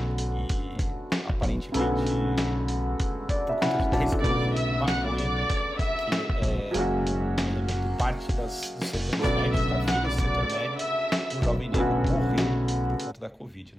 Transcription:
Already playing: analog synth bass B1, grand piano D3 A3 B3 C#4 F#4
0.18 closed hi-hat
0.49 kick, closed hi-hat
0.79 kick, closed hi-hat
1.12 snare, closed hi-hat
1.30 kick
1.42 analog synth bass B1, kick, closed hi-hat
1.72 analog synth bass B1, grand piano C#3 A3 B3, closed hi-hat
1.78 grand piano D3 C#4 F#4
2.06 closed hi-hat
2.38 snare, closed hi-hat
2.68 closed hi-hat
3.00 kick, closed hi-hat
3.29 grand piano D5, kick, closed hi-hat
3.49 grand piano E5
3.61 grand piano C#4 E4 F#5, snare, closed hi-hat
3.80 kick
3.92 analog synth bass B1, grand piano D4 F#4 A5, kick, closed hi-hat
4.12 grand piano F#4 A4, kick
4.22 analog synth bass B1, grand piano D3 A3 B3, violin section D5 D6, kick, closed hi-hat
4.27 grand piano C#3 F#4
4.55 violin section E5 E6, closed hi-hat
4.86 violin section F#5 F#6, snare, closed hi-hat
5.05 violin section D5 D6
5.18 violin section D5 D6, closed hi-hat
5.50 kick, closed hi-hat
5.79 violin section E5 E6, kick, closed hi-hat
6.12 snare, closed hi-hat
6.30 kick
6.42 analog synth bass B1, kick, closed hi-hat
6.71 analog synth bass F#1, grand piano F#3 G#3 A#3, closed hi-hat
6.77 grand piano C#4 F#4
7.07 closed hi-hat
7.38 snare, closed hi-hat
7.69 snare, closed hi-hat
8.00 kick, closed hi-hat
8.29 kick, closed hi-hat
8.63 closed hi-hat
8.82 snare
8.93 analog synth bass F#1, open hi-hat
9.13 snare
9.19 grand piano D3 A3 B3
9.24 analog synth bass B1, grand piano C#3 F#4, violin section D5 D6, kick, closed hi-hat
9.54 violin section E5 E6, kick, closed hi-hat
9.87 violin section F#5 F#6, snare, closed hi-hat
10.06 violin section D5 D6
10.18 violin section D5 D6, kick, closed hi-hat
10.50 closed hi-hat
10.79 violin section E5 E6, closed hi-hat
11.12 snare, closed hi-hat
11.30 closed hi-hat
11.42 analog synth bass B1, kick, closed hi-hat
11.72 analog synth bass B1, grand piano C#3 A3 B3, kick, closed hi-hat
11.78 grand piano D3 C#4 F#4
12.04 kick, closed hi-hat
12.38 snare, closed hi-hat
12.68 closed hi-hat
13.00 closed hi-hat

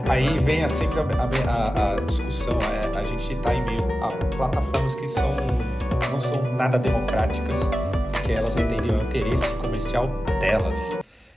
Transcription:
Already playing: ambient pad B3, harp D5
0.03 808-style bass G1, ambient pad D3 G4, grand piano G3 G4 B4, harp B4, kick, closed hi-hat
0.08 grand piano D5
0.28 cross-stick
0.36 808-style bass D2, grand piano G3 G4 B4, kick, closed hi-hat
0.41 grand piano D5
0.49 harp B4
0.68 grand piano G3 G4 B4, harp C#5, closed hi-hat
0.73 grand piano D5
0.78 808-style bass G1, grand piano G3 G4 B4, kick
0.83 grand piano D5
0.91 harp D5, closed hi-hat
1.02 808-style bass G2
1.13 808-style bass G1, harp D5, kick
1.33 808-style bass F#1, harp B4, clap, closed hi-hat
1.44 808-style bass G1, kick
1.55 open hi-hat
1.65 closed hi-hat
1.74 808-style bass E1, grand piano E3 E4 G4, ambient pad E3 D4, harp B4, kick, closed hi-hat
1.79 grand piano D5
1.98 808-style bass E2, cross-stick
2.08 808-style bass B1, kick
2.19 harp B4
2.40 808-style bass E1, harp C#5, closed hi-hat
2.48 808-style bass D1, grand piano E3 E4 G4, kick, closed hi-hat
2.53 grand piano D5
2.62 harp D5, clap, closed hi-hat
2.81 grand piano E3 E4 G4, harp D5, closed hi-hat
2.86 grand piano D5
2.93 closed hi-hat
3.04 harp B4
3.44 808-style bass F#1, ambient pad C#3 A#3 F#4, grand piano F#3 F#4 A#4, harp A#4, kick, closed hi-hat
3.49 grand piano C#5
3.68 cross-stick
3.76 808-style bass C#2, grand piano F#3 F#4 A#4, kick, closed hi-hat
3.81 grand piano C#5
3.89 harp A#4
4.08 grand piano F#3 F#4 A#4, harp B4, closed hi-hat
4.13 grand piano C#5
4.19 808-style bass F#1, grand piano F#3 F#4 A#4, kick
4.24 grand piano C#5
4.32 harp C#5, closed hi-hat
4.53 808-style bass C#2, harp C#5, kick
4.74 harp A#4, kick, snare
5.15 808-style bass B1, ambient pad D3 B3 D4, grand piano B3 F#4 C#5, harp B4, synth pluck F#5, kick, closed hi-hat, crash
5.20 grand piano D5
5.38 cross-stick
5.49 808-style bass B1, kick
5.59 harp B4
5.80 808-style bass B1, harp C#5, closed hi-hat
5.89 808-style bass B2, grand piano B3 F#4 C#5, kick, closed hi-hat
5.94 grand piano D5
6.02 harp D5, synth pluck E5, clap, closed hi-hat
6.20 grand piano B3 F#4 C#5, harp D5, closed hi-hat
6.25 grand piano D5
6.34 closed hi-hat
6.45 harp B4
6.84 808-style bass G1, ambient pad D3 G4, grand piano G3 G4 B4, harp B4, kick, closed hi-hat
6.89 grand piano D5
7.08 synth pluck D5, cross-stick
7.17 808-style bass D2, grand piano G3 G4 B4, kick, closed hi-hat
7.22 grand piano D5
7.30 harp B4
7.48 grand piano G3 G4 B4, harp C#5, closed hi-hat
7.53 grand piano D5
7.59 808-style bass G1, grand piano G3 G4 B4, kick
7.64 grand piano D5
7.72 harp D5, synth pluck E5, closed hi-hat
7.83 808-style bass G2
7.93 808-style bass G1, harp D5, kick
8.14 808-style bass F#1, harp B4, synth pluck D5, clap, closed hi-hat
8.25 808-style bass G1, kick
8.36 synth pluck C#5, open hi-hat
8.46 closed hi-hat
8.55 808-style bass E1, grand piano E3 E4 G4, ambient pad E3 D4, harp B4, synth pluck E5, kick, closed hi-hat
8.60 grand piano D5
8.79 808-style bass E2, cross-stick
8.89 808-style bass B1, kick
9.00 harp B4
9.21 808-style bass E1, harp C#5, closed hi-hat
9.29 808-style bass D1, grand piano E3 E4 G4, kick, closed hi-hat
9.34 grand piano D5
9.42 synth pluck D5, harp D5, clap, closed hi-hat
9.61 grand piano E3 E4 G4, harp D5, closed hi-hat
9.66 grand piano D5
9.74 closed hi-hat
9.85 harp B4
10.25 808-style bass F#1, grand piano F#3 F#4 A#4, ambient pad A#3 F#4, harp A#4, kick, closed hi-hat
10.30 grand piano C#5
10.49 synth pluck C#5, cross-stick
10.57 808-style bass C#2, grand piano F#3 F#4 A#4, kick, closed hi-hat
10.62 grand piano C#5
10.70 harp A#4
10.89 grand piano F#3 F#4 A#4, harp B4, closed hi-hat
10.94 grand piano C#5

